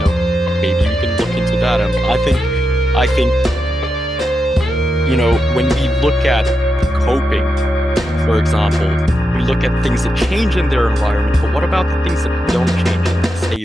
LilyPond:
<<
  \new Staff \with { instrumentName = "Lead electric guitar" } { \time 12/8 \key bes \mixolydian \tempo 4. = 53 c''8 c''8 d''8 c''4 c''8 bes'4 c''8 d''8 d''8 c''8 | bes'4 des''8 des''1 r8 | r1. | }
  \new Staff \with { instrumentName = "Tonewheel organ" } { \time 12/8 \key bes \mixolydian <d' aes' bes' c''>1. | <ees' f' g' des''>1. | <c' d' aes' bes'>1. | }
  \new Staff \with { instrumentName = "Upright bass" } { \clef bass \time 12/8 \key bes \mixolydian f,4. bes,,4. c,4. d,4. | ees,4. c,4. des,4. ees,4. | bes,,4. c,4. d,4. f,4. | }
  \new DrumStaff \with { instrumentName = "Drums" } \drummode { \time 12/8 <hh bd>4 <hh bd>8 <hh sn>4 hh8 <hh bd>4 hh8 <hh sn>4 <hh sn>8 | <hh bd>4 <hh bd>8 <hh sn>4 <hh sn>8 <hh bd>4 hh8 <hh sn>4 <hh sn>8 | <hh bd>4 hh8 <hh sn>4 hh8 <hh bd>4 hh8 sn16 sn16 sn16 sn16 sn16 sn16 | }
>>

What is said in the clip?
know, maybe we can look into that. Um, I think, I think, you know, when we look at coping, for example, we look at things that change in their environment, but what about the things that don't change and that stay